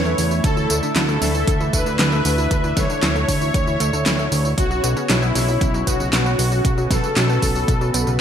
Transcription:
Already playing: analog synth bass E2, analog synth pad A3 C#4 E4 B4, supersaw synth C#5
0.05 synth arpeggio sound A3, tambourine
0.18 analog synth bass E2, synth arpeggio sound C#3, open hi-hat, tambourine
0.31 synth arpeggio sound E3, tambourine
0.44 analog synth bass D2, synth arpeggio sound D3, analog synth pad D4 E5, supersaw synth A4, kick, closed hi-hat, tambourine
0.57 synth arpeggio sound E3, tambourine
0.70 analog synth bass D2, synth arpeggio sound A3, closed hi-hat, tambourine
0.83 synth arpeggio sound D3, tambourine
0.96 analog synth bass D2, synth arpeggio sound E3, supersaw synth A4, snare, clap, closed hi-hat, tambourine
1.09 synth arpeggio sound A3, tambourine
1.22 analog synth bass D2, synth arpeggio sound D3, snare, open hi-hat, tambourine
1.35 synth arpeggio sound E3, tambourine
1.47 analog synth bass D2, synth arpeggio sound D3, kick, closed hi-hat, tambourine
1.60 synth arpeggio sound E3, tambourine
1.73 analog synth bass D2, synth arpeggio sound A3, supersaw synth B4, kick, closed hi-hat, tambourine
1.86 analog synth bass D2, synth arpeggio sound D3, tambourine
1.99 analog synth bass D2, synth arpeggio sound E3, snare, clap, closed hi-hat, tambourine
2.12 synth arpeggio sound A3, tambourine
2.25 analog synth bass D2, synth arpeggio sound D3, open hi-hat, tambourine
2.38 synth arpeggio sound E3, tambourine
2.51 analog synth bass D2, synth arpeggio sound D3, kick, closed hi-hat, tambourine
2.64 synth arpeggio sound E3, tambourine
2.77 analog synth bass D2, synth arpeggio sound A3, supersaw synth C#5, kick, snare, closed hi-hat, tambourine
2.90 synth arpeggio sound D3, tambourine
3.03 analog synth bass D2, synth arpeggio sound E3, snare, clap, closed hi-hat, tambourine
3.16 synth arpeggio sound A3, tambourine
3.28 analog synth bass D2, synth arpeggio sound D3, kick, open hi-hat, tambourine
3.41 synth arpeggio sound E3, tambourine
3.54 analog synth bass D2, synth arpeggio sound D3, kick, closed hi-hat, tambourine
3.67 synth arpeggio sound E3, tambourine
3.80 analog synth bass D2, synth arpeggio sound A3, closed hi-hat, tambourine
3.93 analog synth bass D2, synth arpeggio sound D3, tambourine
4.06 analog synth bass D2, synth arpeggio sound E3, snare, clap, closed hi-hat, tambourine
4.19 synth arpeggio sound A3, tambourine
4.32 analog synth bass D2, synth arpeggio sound D3, open hi-hat, tambourine
4.45 synth arpeggio sound E3, tambourine
4.58 analog synth bass B1, synth arpeggio sound C#3, analog synth pad B3 C#4 F#4 C#5, supersaw synth F#4, kick, closed hi-hat, tambourine
4.71 synth arpeggio sound F#3, tambourine
4.84 analog synth bass B1, synth arpeggio sound B3, closed hi-hat, tambourine
4.97 synth arpeggio sound C#3, tambourine
5.09 analog synth bass B1, synth arpeggio sound F#3, supersaw synth E4, snare, clap, closed hi-hat, tambourine
5.22 synth arpeggio sound B3, tambourine
5.35 analog synth bass B1, synth arpeggio sound C#3, snare, open hi-hat, tambourine
5.48 synth arpeggio sound F#3, tambourine
5.61 analog synth bass B1, synth arpeggio sound C#3, kick, closed hi-hat, tambourine
5.74 synth arpeggio sound F#3, tambourine
5.87 analog synth bass B1, synth arpeggio sound B3, supersaw synth F#4, kick, closed hi-hat, tambourine
6.00 analog synth bass B1, synth arpeggio sound C#3, tambourine
6.13 analog synth bass B1, synth arpeggio sound F#3, snare, clap, closed hi-hat, tambourine
6.26 synth arpeggio sound B3, tambourine
6.39 analog synth bass B1, synth arpeggio sound C#3, open hi-hat, tambourine
6.52 synth arpeggio sound F#3, tambourine
6.65 analog synth bass B1, synth arpeggio sound C#3, analog synth pad B4, kick, closed hi-hat, tambourine
6.78 synth arpeggio sound F#3, tambourine
6.91 analog synth bass B1, synth arpeggio sound B3, supersaw synth A4, kick, snare, closed hi-hat, tambourine
7.03 synth arpeggio sound C#3, tambourine
7.16 analog synth bass B1, synth arpeggio sound F#3, snare, clap, closed hi-hat, tambourine
7.29 synth arpeggio sound B3, tambourine
7.42 analog synth bass B1, synth arpeggio sound C#3, kick, open hi-hat, tambourine
7.55 synth arpeggio sound F#3, tambourine
7.68 analog synth bass B1, synth arpeggio sound C#3, kick, closed hi-hat, tambourine
7.81 synth arpeggio sound F#3, tambourine
7.94 analog synth bass B1, synth arpeggio sound B3, closed hi-hat, tambourine
8.07 analog synth bass B1, synth arpeggio sound C#3, tambourine

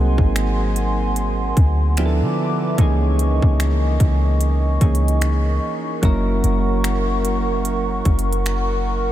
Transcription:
Already playing: 808-style bass C2, synth keys F#3 A#3 C4 D#4 G#4, analog synth pad A#4 F#5 G#5 C6
0.18 808-style bass G#1, kick
0.36 finger snap, closed hi-hat
0.76 closed hi-hat
1.16 closed hi-hat
1.57 808-style bass D2, kick, closed hi-hat
1.97 synth keys F3 B3 D4 E4 G4, analog synth pad B4 E5 D6, finger snap, closed hi-hat
2.06 synth keys A4
2.22 808-style bass D3
2.78 808-style bass C#2, synth keys E3 A#3 C#4 D#4 G#4, analog synth pad A#4 D#5 C#6, kick, closed hi-hat
3.19 closed hi-hat
3.42 808-style bass C#2, kick
3.60 finger snap, closed hi-hat
4.00 808-style bass C#2, kick, closed hi-hat
4.41 closed hi-hat
4.81 808-style bass C#2, synth keys E3 A#3 C#4 D#4 G#4, kick, closed hi-hat
4.95 closed hi-hat
5.08 closed hi-hat
5.22 finger snap, closed hi-hat
6.02 808-style bass F#1, synth keys F#3 A#3 C#4 E4 A#4, analog synth pad F#5, kick, closed hi-hat
6.44 808-style bass F#1, closed hi-hat
6.84 finger snap, closed hi-hat
7.25 closed hi-hat
7.65 closed hi-hat
8.05 808-style bass F#1, kick, closed hi-hat
8.19 closed hi-hat
8.33 closed hi-hat
8.46 finger snap, closed hi-hat

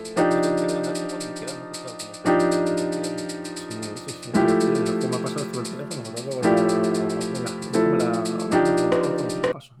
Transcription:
Already playing: grand piano F3 A3 E4 A4
0.05 shaker
0.16 grand piano F3 D4 D#4 G4, shaker
0.31 shaker
0.43 shaker
0.57 shaker
0.69 shaker
0.84 shaker
0.95 shaker
1.09 shaker
1.21 shaker
1.36 shaker
1.48 shaker
1.74 shaker
1.88 shaker
1.99 shaker
2.14 shaker
2.25 grand piano F3 D4 D#4 G4, shaker
2.40 shaker
2.52 shaker
2.66 shaker
2.78 shaker
2.92 shaker
3.04 shaker
3.18 shaker
3.29 shaker
3.45 shaker
3.56 shaker
3.71 shaker
3.83 shaker
3.96 shaker
4.08 shaker
4.22 shaker
4.33 grand piano F3 G#3 E4 G4, shaker
4.41 grand piano A3
4.48 shaker
4.60 shaker
4.75 shaker
4.86 shaker
5.01 shaker
5.12 shaker
5.26 shaker
5.38 shaker
5.53 shaker
5.65 shaker
5.91 shaker
6.05 shaker
6.17 shaker
6.31 shaker
6.42 grand piano F3 A3 E4 G4, shaker
6.57 shaker
6.69 shaker
6.84 shaker
6.95 shaker
7.09 shaker
7.21 shaker
7.35 shaker
7.47 shaker
7.62 shaker
7.73 grand piano F3 A3 E4 A4, shaker
8.00 shaker
8.13 shaker
8.25 shaker
8.40 shaker
8.51 grand piano F3 D4 D#4 G4, shaker
8.65 shaker
8.77 shaker
8.92 cross-stick, shaker
9.03 shaker
9.18 shaker
9.30 shaker
9.44 cross-stick, shaker

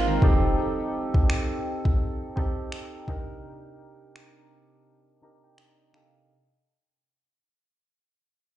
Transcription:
Already playing: 808-style bass G#1, analog synth pad G#3 C4 F4, synth keys A#3 C4 D#4 F4 A#4
0.07 steel-string acoustic guitar D#3 C4
0.22 808-style bass F1, analog synth pad F3 D#4 A4, synth keys C4 D#4 G4 A4, kick
1.14 kick
1.30 finger snap
1.85 kick
2.36 synth keys C4 D#4 G4 A4, kick
2.72 finger snap
3.07 synth keys C3 D4 D#4 G4 A#4, kick
4.16 finger snap
5.22 synth keys C3 D4 D#4 G4 A#4 A#5
5.44 synth keys G5
5.58 synth keys D#5, finger snap
5.93 synth keys C3 D4 D#4 G4 A4 F5, finger snap

